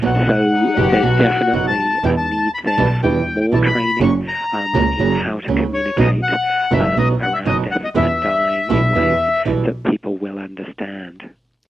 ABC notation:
X:1
M:4/4
L:1/16
Q:1/4=121
K:Em
V:1 name="Bandoneon"
f12 f a3 | g a3 b a3 g3 g a b3 | ^c'2 ^a8 z4 ^c2 | ^d2 f4 e2 d2 f e d2 f d |
e12 z4 |]
V:2 name="Cello"
z4 ^D2 G2 F3 z4 z | z16 | z16 | z16 |
z16 |]
V:3 name="Nylon-string guitar"
[B,,F,B,^DF]2 z4 [B,,F,B,DF]2 [B,,F,B,DF]2 z2 [B,,F,B,DF]2 z2 | [B,,E,G,B,E]2 z4 [B,,E,G,B,E]2 [B,,E,G,B,E]2 z2 [B,,E,G,B,E]2 z2 | [^C,F,^A,^CF]2 z4 [C,F,A,CF]2 [C,F,A,CF]2 z2 [C,F,A,CF]2 z2 | [B,,F,B,^DF]2 z4 [B,,F,B,DF]2 [B,,F,B,DF]2 z2 [B,,F,B,DF]2 z2 |
[B,,E,G,B,E]2 z4 [B,,E,G,B,E]2 [B,,E,G,B,E]2 z2 [B,,E,G,B,E]2 z2 |]
V:4 name="Double bass" clef=bass
B,,,2 z4 F,,,2 B,,,2 z2 F,,,2 z2 | E,,2 z4 B,,,2 E,,2 z2 B,,,2 z2 | F,,,2 z4 ^C,,2 F,,,2 z2 C,,2 z2 | B,,,2 z4 F,,,2 B,,,2 z2 F,,,2 z2 |
E,,2 z4 B,,,2 E,,2 z2 B,,,2 z2 |]